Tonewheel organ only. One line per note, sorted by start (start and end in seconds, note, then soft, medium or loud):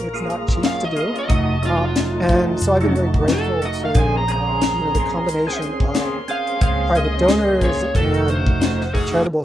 0.13 0.85 A#3 medium
0.13 0.85 F4 medium
0.13 0.86 G#4 medium
0.96 1.25 A#3 medium
0.96 1.25 F4 medium
0.96 1.26 G#4 medium
1.29 1.58 A3 medium
1.29 1.58 D#4 medium
1.29 1.58 F#4 loud
1.62 2.63 F#3 medium
1.62 2.62 A3 medium
1.62 2.63 D#4 medium
2.81 3.52 A3 medium
2.81 3.52 D#4 medium
2.81 3.52 F#4 medium
3.61 3.91 A3 medium
3.61 3.91 D#4 medium
3.61 3.91 F#4 medium
3.94 4.24 C4 medium
3.94 4.24 C#4 medium
3.94 4.24 G#4 medium
4.28 5.28 C4 medium
4.28 5.28 C#4 medium
4.28 5.29 G#4 medium
5.47 6.18 C4 medium
5.47 6.18 C#4 medium
5.47 6.18 G#4 loud
6.28 6.57 C4 medium
6.28 6.57 C#4 medium
6.28 6.58 G#4 medium
6.62 6.91 C4 medium
6.62 6.91 C#4 medium
6.62 6.91 G#4 loud
6.95 7.95 A#3 medium
6.95 7.95 C#4 medium
6.95 7.95 G#4 medium
8.12 8.83 A3 medium
8.12 8.84 D#4 medium
8.12 8.84 F#4 medium
8.93 9.23 A3 medium
8.93 9.23 D#4 medium
8.93 9.23 F#4 medium